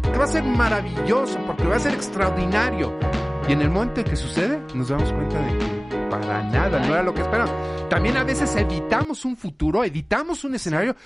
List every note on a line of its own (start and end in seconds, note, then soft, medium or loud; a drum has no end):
0.03 0.45 G#1 loud
0.03 0.77 G#3 loud
0.03 0.78 D#4 medium
0.03 0.78 F#4 medium
0.03 0.79 B4 loud
0.03 kick loud
0.03 closed hi-hat loud
0.34 0.93 G#3 medium
0.34 0.93 G#4 loud
0.34 closed hi-hat medium
0.54 1.05 B1 loud
0.54 kick medium
0.54 closed hi-hat medium
0.66 finger snap medium
0.66 snare loud
0.66 clap medium
0.66 closed hi-hat medium
0.95 1.42 G#3 loud
0.95 1.42 D#4 medium
0.95 1.43 F#4 medium
0.95 1.43 B4 loud
0.95 closed hi-hat medium
1.17 closed hi-hat medium
1.28 1.52 F#3 medium
1.28 1.53 F#4 medium
1.28 closed hi-hat loud
1.48 muted upright bass stroke medium
1.58 1.84 B1 loud
1.58 2.06 D#3 medium
1.58 2.20 G#3 loud
1.58 2.06 D#4 loud
1.58 2.20 D#4 medium
1.58 2.21 F#4 medium
1.58 2.22 B4 loud
1.58 kick loud
1.58 closed hi-hat medium
1.78 closed hi-hat medium
1.90 finger snap medium
1.90 snare loud
1.90 clap medium
1.90 closed hi-hat loud
2.21 2.87 D#2 loud
2.21 2.43 D#3 loud
2.21 2.44 D#4 medium
2.21 2.44 F#4 loud
2.21 2.45 C#5 loud
2.21 closed hi-hat medium
2.40 closed hi-hat medium
2.50 2.96 D#3 loud
2.50 2.97 D#4 medium
2.50 2.97 F#4 medium
2.50 2.98 C#5 loud
2.50 closed hi-hat loud
2.83 closed hi-hat medium
3.00 3.52 C#2 medium
3.00 3.41 D#3 loud
3.00 3.41 D#4 medium
3.00 3.42 F#4 medium
3.00 3.42 C#5 loud
3.00 kick medium
3.00 closed hi-hat medium
3.14 finger snap medium
3.14 snare loud
3.14 clap medium
3.14 closed hi-hat medium
3.42 4.89 D#3 loud
3.42 4.89 D#4 medium
3.42 4.90 F#4 medium
3.42 4.90 C#5 loud
3.42 closed hi-hat medium
3.63 kick loud
3.63 closed hi-hat medium
3.75 closed hi-hat loud
3.96 muted upright bass stroke medium
4.06 4.32 D#2 medium
4.06 kick loud
4.06 closed hi-hat medium
4.26 closed hi-hat medium
4.37 finger snap medium
4.37 snare loud
4.37 clap medium
4.37 closed hi-hat loud
4.69 closed hi-hat medium
4.88 closed hi-hat medium
4.98 5.40 G#1 loud
4.98 5.72 G#3 loud
4.98 5.72 D#4 medium
4.98 5.73 F#4 medium
4.98 5.73 B4 loud
4.98 kick loud
4.98 closed hi-hat loud
5.30 5.88 G#3 medium
5.30 5.88 G#4 medium
5.30 closed hi-hat medium
5.49 5.99 B1 medium
5.49 kick medium
5.49 closed hi-hat medium
5.61 finger snap medium
5.61 snare loud
5.61 clap medium
5.61 closed hi-hat medium
5.90 6.37 G#3 loud
5.90 6.37 D#4 medium
5.90 6.38 F#4 medium
5.90 6.38 B4 loud
5.90 closed hi-hat medium
6.12 closed hi-hat soft
6.22 6.47 F#3 medium
6.22 6.47 F#4 loud
6.22 closed hi-hat loud
6.43 muted upright bass stroke medium
6.52 6.79 B1 medium
6.52 7.00 F#3 medium
6.52 7.15 G#3 loud
6.52 7.15 D#4 medium
6.52 7.00 F#4 loud
6.52 7.16 F#4 medium
6.52 7.17 B4 loud
6.52 kick loud
6.52 closed hi-hat medium
6.73 closed hi-hat medium
6.84 finger snap medium
6.84 snare loud
6.84 clap medium
6.84 closed hi-hat loud
7.15 7.82 D#2 loud
7.15 7.38 D#3 loud
7.15 7.39 D#4 medium
7.15 7.39 F#4 loud
7.15 7.40 C#5 loud
7.15 closed hi-hat medium
7.35 closed hi-hat medium
7.44 7.91 D#3 loud
7.44 7.92 D#4 medium
7.44 7.92 F#4 medium
7.44 7.93 C#5 loud
7.44 closed hi-hat loud
7.65 closed hi-hat soft
7.78 closed hi-hat medium
7.95 8.47 C#2 medium
7.95 8.36 D#3 medium
7.95 8.36 D#4 medium
7.95 8.37 F#4 medium
7.95 8.37 C#5 loud
7.95 kick medium
7.95 closed hi-hat medium
8.09 finger snap medium
8.09 snare loud
8.09 clap medium
8.09 closed hi-hat medium
8.29 closed hi-hat soft
8.37 9.05 D#3 loud
8.37 9.05 D#4 medium
8.37 9.05 F#4 medium
8.37 9.05 C#5 loud
8.37 closed hi-hat medium
8.58 kick loud
8.58 closed hi-hat medium
8.70 closed hi-hat loud
8.90 muted upright bass stroke soft
8.90 closed hi-hat soft
9.01 9.05 D#2 medium
9.01 kick loud
9.01 closed hi-hat medium